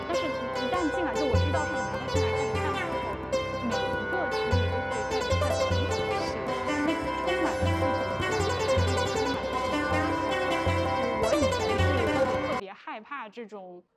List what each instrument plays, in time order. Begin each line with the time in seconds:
Already playing: tanpura C2 G2 C3
0.03 tabla te
0.13 sitar C5, tabla te
0.22 tanpura C3
0.34 sitar C5, tabla te
0.54 sitar B4, tabla na
0.74 tanpura C2, sitar C5, tabla ke
0.94 tabla na
1.14 sitar A4, tabla na
1.30 tanpura G2, tabla tin, tabla ge
1.34 sitar B4
1.53 sitar C5, tabla na
1.74 sitar C5, tabla na
1.83 tanpura C3
1.93 sitar C5, tabla ke
2.08 sitar B4
2.14 sitar A4, tabla tin, tabla ge
2.33 tanpura C3, sitar C5, tabla na
2.53 sitar G4, tabla tin, tabla ge
2.73 sitar E4, tabla na
2.88 tanpura C2
2.92 sitar C5, tabla te
3.03 tabla te
3.13 tabla ke
3.23 tabla te
3.32 sitar C5, tabla te
3.41 tanpura G2
3.53 sitar C5, tabla te
3.71 sitar B4, tabla na
3.92 tanpura C3, tabla ke
4.13 tabla na
4.31 sitar A4, tabla na
4.44 tanpura C3
4.51 sitar B4, tabla tin, tabla ge
4.72 tabla na
4.90 sitar C5, tabla na
4.96 tanpura C2
5.11 sitar A4, tabla ke
5.21 sitar B4
5.30 sitar C5, tabla tin, tabla ge
5.41 sitar D5
5.48 tanpura G2, sitar E5, tabla na
5.60 sitar C5
5.70 sitar B4, tabla tin, tabla ge
5.89 sitar A4, tabla na
5.99 tanpura C3, tabla ke
6.09 sitar G4, tabla na
6.20 sitar E4
6.28 tabla ke
6.47 sitar B3 C5, tabla te
6.51 tanpura C3
6.66 sitar D4 C5, tabla te
6.85 sitar E4, tabla te
6.95 tabla te
7.01 tanpura C2, tabla ke
7.06 sitar C5
7.14 tabla te
7.24 sitar F#4 C5, tabla na
7.43 sitar E4 C5, tabla na
7.52 tanpura G2
7.61 tanpura G2, tabla tin, tabla ge
7.65 sitar E4
7.72 sitar C5
7.82 sitar C5, tabla na
7.93 sitar C5
8.00 sitar C5, tabla te
8.10 tanpura C3, sitar C5, tabla te
8.20 sitar F#4, tabla ke
8.30 sitar A4, tabla te
8.39 sitar G4, tabla tin, tabla ge
8.49 sitar B4
8.58 sitar A4, tabla na
8.63 tanpura C3
8.68 sitar C5
8.77 sitar B4, tabla tin, tabla ge
8.87 sitar G4
8.96 sitar B4, tabla na
9.06 sitar G4, tabla ke
9.14 tanpura C2, sitar A4, tabla te
9.24 sitar B4, tabla te
9.34 sitar C5, tabla ke
9.43 sitar C5, tabla te
9.53 sitar B3, tabla te
9.63 tanpura G2, sitar C5
9.71 sitar D4, tabla te
9.83 sitar C5
9.91 sitar E4, tabla na, tabla ge
10.02 sitar C5
10.10 sitar C5, tabla te
10.15 tanpura C3
10.21 sitar C5
10.29 sitar F#4, tabla na
10.40 sitar C5
10.48 sitar E4, tabla na
10.59 sitar C5
10.66 tanpura C3, sitar E4, tabla tin, tabla ge
10.76 sitar C5
10.86 sitar C5, tabla na
10.94 sitar C5
11.01 sitar C5, tabla na
11.14 tanpura C2
11.22 sitar E5, tabla ke
11.33 sitar D5
11.41 sitar C5, tabla tin, tabla ge
11.51 sitar B4
11.59 sitar A4, tabla na
11.64 tanpura G2
11.69 sitar G4
11.78 sitar F#4, tabla tin, tabla ge
11.86 sitar C5
11.97 sitar E4, tabla na
12.07 sitar D4, tabla ke
12.12 tanpura C3, sitar C4 D4, tabla na
12.25 sitar B3
12.34 sitar C5, tabla ke
12.43 sitar C5
12.52 sitar B3, tabla te